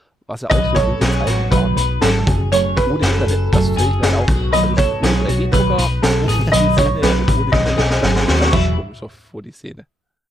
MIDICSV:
0, 0, Header, 1, 6, 480
1, 0, Start_track
1, 0, Tempo, 501253
1, 492, Time_signature, 4, 2, 24, 8
1, 9746, End_track
2, 0, Start_track
2, 0, Title_t, "Upright piano"
2, 0, Program_c, 0, 0
2, 476, Note_on_c, 0, 75, 100
2, 716, Note_on_c, 0, 73, 109
2, 732, Note_off_c, 0, 75, 0
2, 1409, Note_off_c, 0, 73, 0
2, 1442, Note_on_c, 0, 71, 79
2, 1896, Note_off_c, 0, 71, 0
2, 1927, Note_on_c, 0, 69, 87
2, 2267, Note_off_c, 0, 69, 0
2, 2411, Note_on_c, 0, 73, 94
2, 2466, Note_off_c, 0, 73, 0
2, 2649, Note_on_c, 0, 71, 104
2, 3377, Note_on_c, 0, 69, 82
2, 3395, Note_off_c, 0, 71, 0
2, 3856, Note_on_c, 0, 68, 88
2, 3871, Note_off_c, 0, 69, 0
2, 4191, Note_off_c, 0, 68, 0
2, 4335, Note_on_c, 0, 75, 99
2, 4389, Note_off_c, 0, 75, 0
2, 4567, Note_on_c, 0, 73, 90
2, 5284, Note_on_c, 0, 71, 83
2, 5312, Note_off_c, 0, 73, 0
2, 5768, Note_on_c, 0, 69, 83
2, 5783, Note_off_c, 0, 71, 0
2, 6104, Note_off_c, 0, 69, 0
2, 6241, Note_on_c, 0, 75, 99
2, 6469, Note_off_c, 0, 75, 0
2, 6482, Note_on_c, 0, 73, 88
2, 6537, Note_off_c, 0, 73, 0
2, 6722, Note_on_c, 0, 71, 83
2, 7172, Note_off_c, 0, 71, 0
2, 7201, Note_on_c, 0, 75, 85
2, 7651, Note_off_c, 0, 75, 0
2, 8163, Note_on_c, 0, 76, 77
2, 8389, Note_off_c, 0, 76, 0
2, 9746, End_track
3, 0, Start_track
3, 0, Title_t, "Clean electric guitar"
3, 0, Program_c, 1, 27
3, 487, Note_on_c, 1, 71, 108
3, 732, Note_off_c, 1, 71, 0
3, 732, Note_on_c, 1, 69, 75
3, 969, Note_off_c, 1, 69, 0
3, 973, Note_on_c, 1, 68, 76
3, 1214, Note_off_c, 1, 68, 0
3, 1217, Note_on_c, 1, 66, 66
3, 1453, Note_on_c, 1, 71, 78
3, 1457, Note_off_c, 1, 66, 0
3, 1682, Note_off_c, 1, 71, 0
3, 1693, Note_on_c, 1, 71, 69
3, 1930, Note_off_c, 1, 71, 0
3, 1934, Note_on_c, 1, 69, 75
3, 2175, Note_off_c, 1, 69, 0
3, 2175, Note_on_c, 1, 68, 72
3, 2414, Note_off_c, 1, 68, 0
3, 2418, Note_on_c, 1, 73, 110
3, 2658, Note_off_c, 1, 73, 0
3, 2658, Note_on_c, 1, 71, 68
3, 2892, Note_off_c, 1, 71, 0
3, 2895, Note_on_c, 1, 69, 76
3, 3578, Note_off_c, 1, 69, 0
3, 3613, Note_on_c, 1, 68, 70
3, 4096, Note_off_c, 1, 68, 0
3, 4096, Note_on_c, 1, 66, 77
3, 4331, Note_off_c, 1, 66, 0
3, 4335, Note_on_c, 1, 71, 105
3, 4574, Note_off_c, 1, 71, 0
3, 4578, Note_on_c, 1, 69, 80
3, 4814, Note_off_c, 1, 69, 0
3, 4817, Note_on_c, 1, 68, 76
3, 5056, Note_off_c, 1, 68, 0
3, 5056, Note_on_c, 1, 66, 70
3, 5295, Note_off_c, 1, 66, 0
3, 5296, Note_on_c, 1, 71, 80
3, 5525, Note_off_c, 1, 71, 0
3, 5537, Note_on_c, 1, 71, 69
3, 5775, Note_off_c, 1, 71, 0
3, 5775, Note_on_c, 1, 69, 82
3, 6011, Note_off_c, 1, 69, 0
3, 6015, Note_on_c, 1, 68, 83
3, 6248, Note_off_c, 1, 68, 0
3, 6252, Note_on_c, 1, 71, 108
3, 6489, Note_off_c, 1, 71, 0
3, 6493, Note_on_c, 1, 73, 68
3, 6728, Note_off_c, 1, 73, 0
3, 6732, Note_on_c, 1, 71, 73
3, 7412, Note_off_c, 1, 71, 0
3, 7449, Note_on_c, 1, 68, 79
3, 7900, Note_off_c, 1, 68, 0
3, 7933, Note_on_c, 1, 66, 80
3, 8167, Note_off_c, 1, 66, 0
3, 8171, Note_on_c, 1, 64, 87
3, 8393, Note_off_c, 1, 64, 0
3, 9746, End_track
4, 0, Start_track
4, 0, Title_t, "Steel-string acoustic guitar"
4, 0, Program_c, 2, 25
4, 483, Note_on_c, 2, 47, 70
4, 484, Note_on_c, 2, 51, 78
4, 490, Note_on_c, 2, 54, 83
4, 494, Note_on_c, 2, 59, 81
4, 499, Note_on_c, 2, 63, 79
4, 505, Note_on_c, 2, 71, 78
4, 703, Note_off_c, 2, 71, 0
4, 715, Note_on_c, 2, 71, 54
4, 718, Note_off_c, 2, 63, 0
4, 728, Note_off_c, 2, 47, 0
4, 728, Note_off_c, 2, 59, 0
4, 729, Note_off_c, 2, 51, 0
4, 730, Note_on_c, 2, 63, 52
4, 732, Note_off_c, 2, 54, 0
4, 740, Note_on_c, 2, 59, 43
4, 750, Note_on_c, 2, 54, 44
4, 945, Note_off_c, 2, 54, 0
4, 957, Note_on_c, 2, 54, 50
4, 959, Note_off_c, 2, 59, 0
4, 965, Note_off_c, 2, 71, 0
4, 971, Note_on_c, 2, 59, 59
4, 972, Note_off_c, 2, 63, 0
4, 982, Note_on_c, 2, 63, 59
4, 991, Note_on_c, 2, 71, 66
4, 1188, Note_off_c, 2, 71, 0
4, 1199, Note_off_c, 2, 63, 0
4, 1200, Note_on_c, 2, 71, 49
4, 1206, Note_off_c, 2, 54, 0
4, 1211, Note_on_c, 2, 63, 47
4, 1213, Note_off_c, 2, 59, 0
4, 1224, Note_on_c, 2, 59, 44
4, 1233, Note_on_c, 2, 54, 43
4, 1438, Note_off_c, 2, 54, 0
4, 1442, Note_on_c, 2, 47, 66
4, 1445, Note_off_c, 2, 59, 0
4, 1448, Note_off_c, 2, 71, 0
4, 1448, Note_on_c, 2, 51, 82
4, 1449, Note_off_c, 2, 63, 0
4, 1450, Note_on_c, 2, 54, 86
4, 1457, Note_on_c, 2, 59, 76
4, 1461, Note_on_c, 2, 63, 74
4, 1464, Note_on_c, 2, 71, 80
4, 1670, Note_off_c, 2, 71, 0
4, 1682, Note_on_c, 2, 71, 55
4, 1684, Note_off_c, 2, 63, 0
4, 1689, Note_off_c, 2, 47, 0
4, 1692, Note_off_c, 2, 51, 0
4, 1693, Note_off_c, 2, 54, 0
4, 1693, Note_off_c, 2, 59, 0
4, 1695, Note_on_c, 2, 63, 49
4, 1704, Note_on_c, 2, 59, 46
4, 1714, Note_on_c, 2, 54, 48
4, 1906, Note_off_c, 2, 54, 0
4, 1917, Note_on_c, 2, 54, 64
4, 1922, Note_off_c, 2, 59, 0
4, 1929, Note_off_c, 2, 71, 0
4, 1931, Note_off_c, 2, 63, 0
4, 1934, Note_on_c, 2, 59, 58
4, 1942, Note_on_c, 2, 63, 60
4, 1952, Note_on_c, 2, 71, 62
4, 2153, Note_off_c, 2, 71, 0
4, 2157, Note_on_c, 2, 68, 46
4, 2167, Note_off_c, 2, 54, 0
4, 2172, Note_off_c, 2, 63, 0
4, 2175, Note_on_c, 2, 66, 48
4, 2176, Note_off_c, 2, 59, 0
4, 2192, Note_on_c, 2, 61, 41
4, 2404, Note_off_c, 2, 61, 0
4, 2404, Note_on_c, 2, 54, 73
4, 2407, Note_off_c, 2, 68, 0
4, 2408, Note_off_c, 2, 66, 0
4, 2409, Note_on_c, 2, 57, 82
4, 2415, Note_on_c, 2, 61, 75
4, 2420, Note_on_c, 2, 66, 87
4, 2424, Note_on_c, 2, 68, 87
4, 2630, Note_off_c, 2, 68, 0
4, 2641, Note_on_c, 2, 68, 52
4, 2647, Note_off_c, 2, 66, 0
4, 2651, Note_off_c, 2, 54, 0
4, 2653, Note_off_c, 2, 57, 0
4, 2656, Note_off_c, 2, 61, 0
4, 2658, Note_on_c, 2, 66, 44
4, 2673, Note_on_c, 2, 61, 43
4, 2882, Note_on_c, 2, 57, 57
4, 2884, Note_off_c, 2, 61, 0
4, 2889, Note_off_c, 2, 68, 0
4, 2895, Note_off_c, 2, 66, 0
4, 2896, Note_on_c, 2, 61, 57
4, 2906, Note_on_c, 2, 66, 61
4, 2916, Note_on_c, 2, 68, 68
4, 3117, Note_off_c, 2, 68, 0
4, 3129, Note_on_c, 2, 68, 52
4, 3130, Note_off_c, 2, 57, 0
4, 3137, Note_off_c, 2, 61, 0
4, 3137, Note_off_c, 2, 66, 0
4, 3149, Note_on_c, 2, 66, 47
4, 3162, Note_on_c, 2, 61, 45
4, 3367, Note_on_c, 2, 54, 73
4, 3368, Note_off_c, 2, 61, 0
4, 3371, Note_on_c, 2, 57, 77
4, 3372, Note_off_c, 2, 66, 0
4, 3373, Note_off_c, 2, 68, 0
4, 3380, Note_on_c, 2, 61, 79
4, 3384, Note_on_c, 2, 66, 84
4, 3389, Note_on_c, 2, 68, 86
4, 3591, Note_off_c, 2, 68, 0
4, 3603, Note_on_c, 2, 68, 57
4, 3611, Note_off_c, 2, 66, 0
4, 3612, Note_off_c, 2, 54, 0
4, 3614, Note_off_c, 2, 57, 0
4, 3618, Note_off_c, 2, 61, 0
4, 3622, Note_on_c, 2, 66, 49
4, 3634, Note_on_c, 2, 61, 46
4, 3841, Note_on_c, 2, 57, 60
4, 3842, Note_off_c, 2, 61, 0
4, 3850, Note_off_c, 2, 68, 0
4, 3853, Note_off_c, 2, 66, 0
4, 3854, Note_on_c, 2, 61, 62
4, 3865, Note_on_c, 2, 66, 61
4, 3874, Note_on_c, 2, 68, 62
4, 4082, Note_off_c, 2, 68, 0
4, 4086, Note_on_c, 2, 71, 49
4, 4089, Note_off_c, 2, 57, 0
4, 4095, Note_off_c, 2, 61, 0
4, 4096, Note_off_c, 2, 66, 0
4, 4100, Note_on_c, 2, 63, 45
4, 4111, Note_on_c, 2, 59, 44
4, 4121, Note_on_c, 2, 54, 39
4, 4330, Note_off_c, 2, 54, 0
4, 4331, Note_off_c, 2, 71, 0
4, 4332, Note_on_c, 2, 47, 77
4, 4334, Note_off_c, 2, 59, 0
4, 4334, Note_on_c, 2, 51, 82
4, 4338, Note_off_c, 2, 63, 0
4, 4342, Note_on_c, 2, 54, 82
4, 4345, Note_on_c, 2, 59, 78
4, 4350, Note_on_c, 2, 63, 80
4, 4353, Note_on_c, 2, 71, 82
4, 4556, Note_off_c, 2, 71, 0
4, 4567, Note_on_c, 2, 71, 54
4, 4569, Note_off_c, 2, 63, 0
4, 4574, Note_off_c, 2, 47, 0
4, 4575, Note_off_c, 2, 51, 0
4, 4579, Note_off_c, 2, 54, 0
4, 4580, Note_off_c, 2, 59, 0
4, 4580, Note_on_c, 2, 63, 49
4, 4592, Note_on_c, 2, 59, 44
4, 4601, Note_on_c, 2, 54, 46
4, 4800, Note_off_c, 2, 54, 0
4, 4811, Note_off_c, 2, 71, 0
4, 4811, Note_on_c, 2, 54, 62
4, 4813, Note_off_c, 2, 59, 0
4, 4818, Note_off_c, 2, 63, 0
4, 4824, Note_on_c, 2, 59, 62
4, 4833, Note_on_c, 2, 63, 71
4, 4842, Note_on_c, 2, 71, 63
4, 5035, Note_off_c, 2, 71, 0
4, 5044, Note_off_c, 2, 63, 0
4, 5046, Note_on_c, 2, 71, 53
4, 5053, Note_off_c, 2, 54, 0
4, 5055, Note_off_c, 2, 59, 0
4, 5055, Note_on_c, 2, 63, 54
4, 5066, Note_on_c, 2, 59, 45
4, 5077, Note_on_c, 2, 54, 44
4, 5279, Note_off_c, 2, 54, 0
4, 5279, Note_on_c, 2, 47, 78
4, 5282, Note_off_c, 2, 59, 0
4, 5286, Note_off_c, 2, 63, 0
4, 5286, Note_on_c, 2, 51, 85
4, 5290, Note_off_c, 2, 71, 0
4, 5291, Note_on_c, 2, 54, 86
4, 5293, Note_on_c, 2, 59, 83
4, 5297, Note_on_c, 2, 63, 88
4, 5301, Note_on_c, 2, 71, 91
4, 5509, Note_off_c, 2, 71, 0
4, 5520, Note_off_c, 2, 63, 0
4, 5520, Note_on_c, 2, 71, 57
4, 5526, Note_off_c, 2, 47, 0
4, 5530, Note_off_c, 2, 51, 0
4, 5531, Note_off_c, 2, 59, 0
4, 5532, Note_off_c, 2, 54, 0
4, 5532, Note_on_c, 2, 63, 54
4, 5543, Note_on_c, 2, 59, 49
4, 5551, Note_on_c, 2, 54, 42
4, 5748, Note_off_c, 2, 54, 0
4, 5759, Note_off_c, 2, 59, 0
4, 5760, Note_on_c, 2, 54, 55
4, 5767, Note_off_c, 2, 71, 0
4, 5771, Note_on_c, 2, 59, 57
4, 5772, Note_off_c, 2, 63, 0
4, 5782, Note_on_c, 2, 63, 63
4, 5789, Note_on_c, 2, 71, 62
4, 5987, Note_off_c, 2, 71, 0
4, 5998, Note_on_c, 2, 71, 50
4, 6001, Note_off_c, 2, 63, 0
4, 6006, Note_off_c, 2, 54, 0
4, 6012, Note_off_c, 2, 59, 0
4, 6012, Note_on_c, 2, 63, 45
4, 6021, Note_on_c, 2, 59, 45
4, 6030, Note_on_c, 2, 54, 42
4, 6242, Note_off_c, 2, 54, 0
4, 6243, Note_on_c, 2, 47, 78
4, 6245, Note_off_c, 2, 71, 0
4, 6248, Note_off_c, 2, 59, 0
4, 6248, Note_off_c, 2, 63, 0
4, 6248, Note_on_c, 2, 51, 77
4, 6254, Note_on_c, 2, 54, 90
4, 6259, Note_on_c, 2, 59, 83
4, 6259, Note_on_c, 2, 63, 87
4, 6265, Note_on_c, 2, 71, 80
4, 6470, Note_off_c, 2, 71, 0
4, 6482, Note_on_c, 2, 71, 52
4, 6483, Note_off_c, 2, 63, 0
4, 6487, Note_off_c, 2, 47, 0
4, 6490, Note_off_c, 2, 51, 0
4, 6493, Note_off_c, 2, 54, 0
4, 6495, Note_off_c, 2, 59, 0
4, 6495, Note_on_c, 2, 63, 53
4, 6506, Note_on_c, 2, 59, 47
4, 6517, Note_on_c, 2, 54, 43
4, 6707, Note_off_c, 2, 54, 0
4, 6718, Note_off_c, 2, 59, 0
4, 6718, Note_on_c, 2, 54, 64
4, 6726, Note_off_c, 2, 71, 0
4, 6728, Note_off_c, 2, 63, 0
4, 6730, Note_on_c, 2, 59, 61
4, 6740, Note_on_c, 2, 63, 59
4, 6751, Note_on_c, 2, 71, 73
4, 6948, Note_off_c, 2, 71, 0
4, 6959, Note_off_c, 2, 63, 0
4, 6959, Note_on_c, 2, 71, 54
4, 6964, Note_off_c, 2, 54, 0
4, 6970, Note_off_c, 2, 59, 0
4, 6970, Note_on_c, 2, 63, 53
4, 6983, Note_on_c, 2, 59, 51
4, 6992, Note_on_c, 2, 54, 45
4, 7196, Note_off_c, 2, 54, 0
4, 7200, Note_on_c, 2, 47, 82
4, 7201, Note_off_c, 2, 59, 0
4, 7204, Note_on_c, 2, 51, 77
4, 7205, Note_off_c, 2, 71, 0
4, 7206, Note_off_c, 2, 63, 0
4, 7207, Note_on_c, 2, 54, 81
4, 7213, Note_on_c, 2, 59, 92
4, 7217, Note_on_c, 2, 63, 84
4, 7221, Note_on_c, 2, 71, 84
4, 7421, Note_off_c, 2, 71, 0
4, 7432, Note_on_c, 2, 71, 52
4, 7436, Note_off_c, 2, 63, 0
4, 7445, Note_off_c, 2, 47, 0
4, 7445, Note_off_c, 2, 59, 0
4, 7447, Note_off_c, 2, 51, 0
4, 7448, Note_on_c, 2, 63, 57
4, 7449, Note_off_c, 2, 54, 0
4, 7456, Note_on_c, 2, 59, 47
4, 7469, Note_on_c, 2, 54, 44
4, 7662, Note_off_c, 2, 54, 0
4, 7672, Note_off_c, 2, 59, 0
4, 7674, Note_on_c, 2, 54, 57
4, 7681, Note_off_c, 2, 71, 0
4, 7683, Note_off_c, 2, 63, 0
4, 7683, Note_on_c, 2, 59, 56
4, 7695, Note_on_c, 2, 63, 65
4, 7704, Note_on_c, 2, 71, 68
4, 7898, Note_off_c, 2, 71, 0
4, 7909, Note_on_c, 2, 71, 52
4, 7912, Note_off_c, 2, 63, 0
4, 7921, Note_off_c, 2, 59, 0
4, 7922, Note_off_c, 2, 54, 0
4, 7924, Note_on_c, 2, 63, 54
4, 7933, Note_on_c, 2, 59, 50
4, 7944, Note_on_c, 2, 54, 43
4, 8153, Note_off_c, 2, 54, 0
4, 8157, Note_on_c, 2, 52, 84
4, 8159, Note_off_c, 2, 71, 0
4, 8160, Note_off_c, 2, 59, 0
4, 8164, Note_on_c, 2, 54, 75
4, 8167, Note_off_c, 2, 63, 0
4, 8171, Note_on_c, 2, 59, 84
4, 8177, Note_on_c, 2, 66, 93
4, 8181, Note_on_c, 2, 68, 88
4, 8355, Note_off_c, 2, 52, 0
4, 8359, Note_off_c, 2, 54, 0
4, 8362, Note_off_c, 2, 59, 0
4, 8365, Note_off_c, 2, 66, 0
4, 8367, Note_off_c, 2, 68, 0
4, 9746, End_track
5, 0, Start_track
5, 0, Title_t, "Picked electric bass"
5, 0, Program_c, 3, 34
5, 491, Note_on_c, 3, 35, 93
5, 886, Note_off_c, 3, 35, 0
5, 970, Note_on_c, 3, 35, 83
5, 1169, Note_off_c, 3, 35, 0
5, 1209, Note_on_c, 3, 33, 83
5, 1409, Note_off_c, 3, 33, 0
5, 1452, Note_on_c, 3, 35, 99
5, 1651, Note_off_c, 3, 35, 0
5, 1688, Note_on_c, 3, 35, 102
5, 1889, Note_off_c, 3, 35, 0
5, 1933, Note_on_c, 3, 32, 78
5, 2132, Note_off_c, 3, 32, 0
5, 2173, Note_on_c, 3, 30, 96
5, 2766, Note_off_c, 3, 30, 0
5, 2892, Note_on_c, 3, 30, 97
5, 3091, Note_off_c, 3, 30, 0
5, 3130, Note_on_c, 3, 30, 88
5, 3330, Note_off_c, 3, 30, 0
5, 3376, Note_on_c, 3, 30, 93
5, 3573, Note_off_c, 3, 30, 0
5, 3619, Note_on_c, 3, 30, 93
5, 3815, Note_off_c, 3, 30, 0
5, 3853, Note_on_c, 3, 30, 83
5, 4051, Note_off_c, 3, 30, 0
5, 4098, Note_on_c, 3, 35, 99
5, 4687, Note_off_c, 3, 35, 0
5, 4814, Note_on_c, 3, 35, 89
5, 5011, Note_off_c, 3, 35, 0
5, 5055, Note_on_c, 3, 35, 84
5, 5252, Note_off_c, 3, 35, 0
5, 5296, Note_on_c, 3, 35, 87
5, 5492, Note_off_c, 3, 35, 0
5, 5537, Note_on_c, 3, 35, 98
5, 5732, Note_off_c, 3, 35, 0
5, 5772, Note_on_c, 3, 35, 92
5, 5969, Note_off_c, 3, 35, 0
5, 6014, Note_on_c, 3, 33, 91
5, 6210, Note_off_c, 3, 33, 0
5, 6251, Note_on_c, 3, 35, 88
5, 6644, Note_off_c, 3, 35, 0
5, 6727, Note_on_c, 3, 35, 87
5, 6925, Note_off_c, 3, 35, 0
5, 6969, Note_on_c, 3, 33, 83
5, 7166, Note_off_c, 3, 33, 0
5, 7207, Note_on_c, 3, 35, 102
5, 7405, Note_off_c, 3, 35, 0
5, 7449, Note_on_c, 3, 35, 96
5, 7646, Note_off_c, 3, 35, 0
5, 7689, Note_on_c, 3, 32, 96
5, 7886, Note_off_c, 3, 32, 0
5, 7933, Note_on_c, 3, 39, 89
5, 8128, Note_off_c, 3, 39, 0
5, 8170, Note_on_c, 3, 28, 85
5, 8393, Note_off_c, 3, 28, 0
5, 9746, End_track
6, 0, Start_track
6, 0, Title_t, "Drums"
6, 490, Note_on_c, 9, 36, 109
6, 491, Note_on_c, 9, 42, 83
6, 586, Note_off_c, 9, 36, 0
6, 587, Note_off_c, 9, 42, 0
6, 729, Note_on_c, 9, 36, 88
6, 729, Note_on_c, 9, 42, 75
6, 825, Note_off_c, 9, 36, 0
6, 825, Note_off_c, 9, 42, 0
6, 966, Note_on_c, 9, 42, 69
6, 970, Note_on_c, 9, 38, 85
6, 1062, Note_off_c, 9, 42, 0
6, 1066, Note_off_c, 9, 38, 0
6, 1207, Note_on_c, 9, 38, 37
6, 1213, Note_on_c, 9, 42, 61
6, 1302, Note_off_c, 9, 38, 0
6, 1308, Note_off_c, 9, 42, 0
6, 1452, Note_on_c, 9, 36, 66
6, 1453, Note_on_c, 9, 42, 75
6, 1548, Note_off_c, 9, 36, 0
6, 1549, Note_off_c, 9, 42, 0
6, 1696, Note_on_c, 9, 42, 67
6, 1792, Note_off_c, 9, 42, 0
6, 1932, Note_on_c, 9, 38, 103
6, 1932, Note_on_c, 9, 42, 86
6, 2027, Note_off_c, 9, 38, 0
6, 2028, Note_off_c, 9, 42, 0
6, 2175, Note_on_c, 9, 36, 102
6, 2180, Note_on_c, 9, 42, 65
6, 2270, Note_off_c, 9, 36, 0
6, 2275, Note_off_c, 9, 42, 0
6, 2414, Note_on_c, 9, 42, 82
6, 2510, Note_off_c, 9, 42, 0
6, 2655, Note_on_c, 9, 36, 90
6, 2656, Note_on_c, 9, 42, 74
6, 2751, Note_off_c, 9, 36, 0
6, 2752, Note_off_c, 9, 42, 0
6, 2896, Note_on_c, 9, 42, 74
6, 2900, Note_on_c, 9, 38, 93
6, 2992, Note_off_c, 9, 42, 0
6, 2995, Note_off_c, 9, 38, 0
6, 3140, Note_on_c, 9, 42, 68
6, 3236, Note_off_c, 9, 42, 0
6, 3377, Note_on_c, 9, 36, 68
6, 3379, Note_on_c, 9, 42, 70
6, 3473, Note_off_c, 9, 36, 0
6, 3475, Note_off_c, 9, 42, 0
6, 3621, Note_on_c, 9, 42, 67
6, 3717, Note_off_c, 9, 42, 0
6, 3859, Note_on_c, 9, 38, 101
6, 3860, Note_on_c, 9, 42, 97
6, 3955, Note_off_c, 9, 38, 0
6, 3955, Note_off_c, 9, 42, 0
6, 4098, Note_on_c, 9, 36, 106
6, 4105, Note_on_c, 9, 42, 67
6, 4194, Note_off_c, 9, 36, 0
6, 4201, Note_off_c, 9, 42, 0
6, 4339, Note_on_c, 9, 42, 85
6, 4435, Note_off_c, 9, 42, 0
6, 4578, Note_on_c, 9, 36, 88
6, 4581, Note_on_c, 9, 42, 77
6, 4673, Note_off_c, 9, 36, 0
6, 4677, Note_off_c, 9, 42, 0
6, 4818, Note_on_c, 9, 42, 71
6, 4822, Note_on_c, 9, 38, 89
6, 4914, Note_off_c, 9, 42, 0
6, 4918, Note_off_c, 9, 38, 0
6, 5063, Note_on_c, 9, 42, 65
6, 5159, Note_off_c, 9, 42, 0
6, 5296, Note_on_c, 9, 36, 71
6, 5299, Note_on_c, 9, 42, 71
6, 5391, Note_off_c, 9, 36, 0
6, 5395, Note_off_c, 9, 42, 0
6, 5538, Note_on_c, 9, 42, 74
6, 5633, Note_off_c, 9, 42, 0
6, 5776, Note_on_c, 9, 38, 109
6, 5777, Note_on_c, 9, 42, 88
6, 5872, Note_off_c, 9, 38, 0
6, 5872, Note_off_c, 9, 42, 0
6, 6021, Note_on_c, 9, 42, 69
6, 6116, Note_off_c, 9, 42, 0
6, 6253, Note_on_c, 9, 42, 85
6, 6349, Note_off_c, 9, 42, 0
6, 6491, Note_on_c, 9, 36, 89
6, 6493, Note_on_c, 9, 42, 84
6, 6587, Note_off_c, 9, 36, 0
6, 6589, Note_off_c, 9, 42, 0
6, 6729, Note_on_c, 9, 42, 80
6, 6733, Note_on_c, 9, 38, 93
6, 6825, Note_off_c, 9, 42, 0
6, 6829, Note_off_c, 9, 38, 0
6, 6971, Note_on_c, 9, 36, 90
6, 6974, Note_on_c, 9, 42, 69
6, 7067, Note_off_c, 9, 36, 0
6, 7070, Note_off_c, 9, 42, 0
6, 7209, Note_on_c, 9, 36, 78
6, 7211, Note_on_c, 9, 38, 54
6, 7304, Note_off_c, 9, 36, 0
6, 7307, Note_off_c, 9, 38, 0
6, 7327, Note_on_c, 9, 38, 49
6, 7423, Note_off_c, 9, 38, 0
6, 7450, Note_on_c, 9, 38, 65
6, 7545, Note_off_c, 9, 38, 0
6, 7568, Note_on_c, 9, 38, 63
6, 7663, Note_off_c, 9, 38, 0
6, 7688, Note_on_c, 9, 38, 73
6, 7784, Note_off_c, 9, 38, 0
6, 7811, Note_on_c, 9, 38, 78
6, 7907, Note_off_c, 9, 38, 0
6, 7928, Note_on_c, 9, 38, 97
6, 8024, Note_off_c, 9, 38, 0
6, 8052, Note_on_c, 9, 38, 90
6, 8148, Note_off_c, 9, 38, 0
6, 8168, Note_on_c, 9, 49, 84
6, 8169, Note_on_c, 9, 36, 100
6, 8264, Note_off_c, 9, 49, 0
6, 8265, Note_off_c, 9, 36, 0
6, 9746, End_track
0, 0, End_of_file